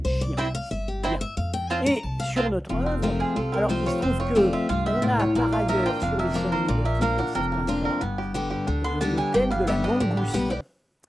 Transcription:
<<
  \new Staff \with { instrumentName = "Mandolin" } { \time 4/4 \key f \major \tempo 4 = 181 r4 <c' e' c'' g''>8 r4. <c' e' c'' g''>8 r8 | r4 <c' f' c'' a''>8 r4. <c' f' c'' a''>8 r8 | r4 bes'8 aes'8 a'8 bes'8 c''8 des''8 | c''8 des''8 d''8 e''8 f''8 e''8 d''8 des''8 |
d''8 f''8 e''8 g''8 f''8 e''8 d''8 c''8 | d''8 e''8 f''8 ges''8 g''8 r4. | r2 r8 c'''8 a''8 aes''8 | g''8 f''8 e''8 ees''8 d''8 g'8 b'8 d''8 | }
  \new Staff \with { instrumentName = "Five-string banjo" } { \time 4/4 \key f \major r4 <c' e' g'>8 r4. <c' e' g'>8 r8 | r4 <c' f'>8 r4. <c' f'>8 r8 | f'8 c'8 f'8 f'8 f'8 c'8 f'8 f'8 | c'8 f'8 f'8 f'8 f'8 c'8 f'8 f'8 |
bes8 f'8 bes'8 f'8 d'8 bes8 d'8 bes'8 | f'8 bes8 bes'8 d'8 bes'8 bes8 f'8 bes'8 | b8 g'8 g'8 g'8 d'8 b8 d'8 g'8 | g'8 b8 g'8 d'8 g'8 b8 g'8 g'8 | }
  \new Staff \with { instrumentName = "Steel-string acoustic guitar" } { \time 4/4 \key f \major << { c''8 d''8 e''8 f''8 e''8 g'8 c''8 e''8 | f''8 g''8 a''8 bes''8 a''8 f''8 r4 | r4 <f a c' f'>4 r4 <f a c' f'>4 | r4 <f a c' f'>4 r2 |
r4 <f bes d' f'>4 r4 <f bes d' f'>4 | r4 <f bes d' f'>8 <d' f'>8 r4 <f bes d' f'>4 | r4 <d g b g'>4 r4 <d g b g'>4 | r4 <d g b g'>4 r4 <d g b g'>8 <b g'>8 | } \\ { r1 | r1 | f,2 c2 | f,2 g,4 a,4 |
bes,2 f,2 | bes,2 f,2 | g,2 d2 | g,2 d2 | } >> }
  \new Staff \with { instrumentName = "Upright bass" } { \clef bass \time 4/4 \key f \major c,2 g,,2 | f,2 c,2 | f,,2 c,2 | f,,2 c,2 |
bes,,2 f,,2 | bes,,2 f,,2 | g,,2 d,2 | g,,2 a,,4 b,,4 | }
>>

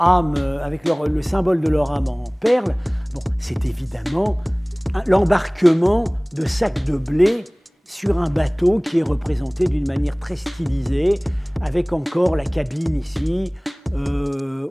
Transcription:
<<
  \new Staff \with { instrumentName = "808-style bass" } { \clef bass \time 4/4 \key c \major \tempo 4 = 150 g,,8. g,,4 r8. g,,8 g,,8 r8 | a,,8. a,,4 r8. a,,8 a,,4 | a,,8 e,16 a,,4.~ a,,16 a,,8 a,,4 | g,,8. g,,4 r8. g,,8 g,,8 r8 |
g,,8. g,,4~ g,,16 r2 | a,,8. a,,4 r8. a,,8 a,,4 | a,,8 e,16 a,,4.~ a,,16 a,,8 a,,4 | g,,8. g,,4 r8. g,,8 g,,8 r8 |
g,,8. g,,4 r8. g,,8 g,,8 r8 | }
  \new DrumStaff \with { instrumentName = "Drums" } \drummode { \time 4/4 bd8. <bd sn>16 r4 sn8 bd8 bd4 | <hh bd>8 hh16 bd16 hh8 hh8 <hh sn>8 <hh bd>8 <hh bd>8 hh32 hh32 hh32 hh32 | <hh bd>8 hh16 bd16 hh8 hho8 <hh sn>8 <hh bd>8 <hh bd>8 hh32 hh32 hh32 hh32 | <hh bd>8 hh16 bd16 hh8 hh8 <hh sn>8 <hh bd>8 <hh bd>8 hh32 hh32 hh32 hh32 |
<hh bd>8 hh16 <hh bd sn>16 hh8 hh8 <hh sn>8 hh8 \tuplet 3/2 { hh16 r16 r16 hh16 hh16 hh16 } | <hh bd>8 hh16 bd16 hh8 hh8 <hh sn>8 <hh bd>8 <hh bd>8 hh32 hh32 hh32 hh32 | <hh bd>8 hh16 bd16 hh8 hho8 <hh sn>8 <hh bd>8 <hh bd>8 hh32 hh32 hh32 hh32 | <hh bd>8 hh16 bd16 hh8 hh8 <hh sn>8 <hh bd>8 <hh bd>8 hh32 hh32 hh32 hh32 |
<hh bd>8 hh16 <hh bd sn>16 hh8 hh8 <hh sn>8 <hh bd>8 \tuplet 3/2 { <hh bd>16 r16 r16 hh16 hh16 r16 } | }
>>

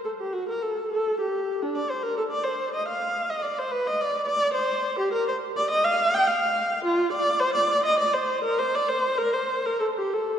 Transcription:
\new Staff \with { instrumentName = "Viola" } { \time 3/4 \key g \minor \tempo 4 = 105 a'16 g'16 fis'16 bes'16 a'8 a'8 g'8. d'16 | d''16 c''16 bes'16 a'16 d''16 c''8 ees''16 f''8. ees''16 | d''16 c''16 b'16 ees''16 d''8 d''8 c''8. g'16 | \key c \dorian bes'16 c''8 d''16 ees''16 f''8 g''16 f''4 |
f'8 d''8 c''16 d''8 ees''16 d''16 c''8 bes'16 | c''16 d''16 c''8 bes'16 c''8 bes'16 a'16 g'16 a'8 | }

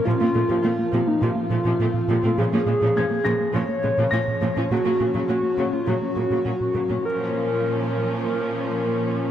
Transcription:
<<
  \new Staff \with { instrumentName = "Grand piano" } { \time 4/4 \key bes \minor \tempo 4 = 103 aes'''8 r2. r8 | r4 aes'''8 bes'''4. bes'''4~ | bes'''2 r2 | r1 | }
  \new Staff \with { instrumentName = "Soft synth lead" } { \time 4/4 \key bes \minor f'4 f'8. ees'16 f'2 | aes'2 des''2 | ges'4 ges'8. f'16 ges'2 | bes'1 | }
  \new Staff \with { instrumentName = "Synth drone" } { \time 4/4 \key bes \minor << { <c' f''>1 | <des' des''>1~ | <des' des''>1 | <des' des''>1 | } \\ { <f a'>1 | <f aes'>1 | <ges bes'>1 | <f bes'>1 | } >> }
  \new Staff \with { instrumentName = "Viola section" } { \clef bass \time 4/4 \key bes \minor <c f>16 <a c'>16 <f a>16 <c f>16 <a c'>16 r16 <c f>16 r16 <c f>16 r16 <f a>16 <c f>16 <a c'>16 r16 <c f>16 <a c'>16 | <des f>16 <f des'>16 <des aes>16 <des f>16 <f des'>16 r16 <des f>16 r16 <des f>16 r16 <des aes>16 <des f>16 <f des'>16 r16 <des f>16 <f des'>16 | <des ges>16 <ges des'>16 <des bes>16 <des ges>16 <ges des'>16 r16 <des ges>16 r16 <des ges>16 r16 <des bes>16 <des ges>16 <ges des'>16 r16 <des ges>16 <ges des'>16 | <f des'>1 | }
  \new Staff \with { instrumentName = "Analog synth bass" } { \clef bass \time 4/4 \key bes \minor bes,16 bes16 bes,16 bes,16 bes16 bes16 bes,16 bes16 bes,16 bes16 bes,16 bes,16 bes,16 bes,16 bes,16 bes,16 | bes,16 bes16 bes,16 bes,16 bes16 bes16 bes,16 bes16 bes,16 bes16 bes,16 bes,16 bes,16 bes,16 bes,16 bes,16 | bes,16 bes16 bes,16 bes,16 bes16 bes16 bes,16 bes16 bes,16 bes16 bes,16 bes,16 bes,16 bes,16 bes,16 bes,16 | r1 | }
  \new Staff \with { instrumentName = "Cello section" } { \clef bass \time 4/4 \key bes \minor bes,16 bes,16 bes,16 bes,16 bes,16 r16 bes,16 r16 bes,16 r16 bes,16 bes,16 bes,16 r16 bes,16 bes,16 | bes,16 bes,16 bes,16 bes,16 bes,16 r16 bes,16 r16 bes,16 r16 bes,16 bes,16 bes,16 r16 bes,16 bes,16 | bes,16 bes,16 bes,16 bes,16 bes,16 r16 bes,16 r16 bes,16 r16 bes,16 bes,16 bes,16 r16 bes,16 bes,16 | bes,1 | }
>>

